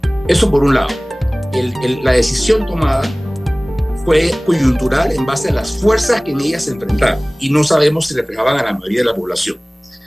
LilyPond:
<<
  \new Staff \with { instrumentName = "Synth pluck" } { \time 4/4 \key g \minor \tempo 4 = 140 g''2 bes''8 a''8 g''8 a''8 | bes''2 a''2 | g''2 bes''8 a''8 g''8 a''8 | bes''2 g''4 r4 |
g''8 r2. r8 | }
  \new Staff \with { instrumentName = "Grand piano" } { \time 4/4 \key g \minor g'8 a'8 g'8 g'8 bes'8 c''8 d''8 r8 | g'8 a'8 g'8 f'4 g'4. | g'8 a'8 g'8 g'8 bes'8 c''8 d''8 r8 | g'8 a'8 g'8 f'4 g'4. |
g'8 r2. r8 | }
  \new Staff \with { instrumentName = "Synth pluck" } { \time 4/4 \key g \minor d4 bes8 d'8 d''4 bes8 g8 | d4 bes8 d'8 d''4 bes8 g8 | d4 bes8 d'8 d''4 bes8 g8 | d4 bes8 d'8 d''4 bes8 g8 |
<d g bes d'>8 r2. r8 | }
  \new Staff \with { instrumentName = "Analog synth pad" } { \clef bass \time 4/4 \key g \minor <d g bes g'>1~ | <d g bes g'>1~ | <d g bes g'>1~ | <d g bes g'>1 |
<d g bes g'>8 r2. r8 | }
  \new Staff \with { instrumentName = "808-style bass" } { \clef bass \time 4/4 \key g \minor g,,8 d,16 g,,4~ g,,16 r8. g,4~ g,16 | r8. g,,4.~ g,,16 g,4. | g,,8 g,,16 g,,4 d,16 r8. g,,4~ g,,16 | r8. bes,,4~ bes,,16 r2 |
g,,4 r2. | }
  \new DrumStaff \with { instrumentName = "Drums" } \drummode { \time 4/4 <hh bd>8. bd16 r8 hh8 <hc hh sn>8 <hh ss>16 bd16 r16 hh16 hh8 | hh8. <bd ss>16 hh8 hh8 r8 <hh bd>16 hh16 <hc sn>8. hh16 | <hh bd>8. bd16 r8 hh8 <hc hh sn>8 <hh ss>16 bd16 r16 hh16 hh8 | hh8. bd16 \tuplet 3/2 { hh16 hh16 hh16 hh16 r16 r16 } r4 r4 |
<cymc bd>4 r4 r4 r4 | }
>>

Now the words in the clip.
eso por un lado. El- el- la decisión tomada fue coyuntural en base a las fuerzas que en ella se enfrentaron y no sabemos si reflejaban a la mayoría de la población.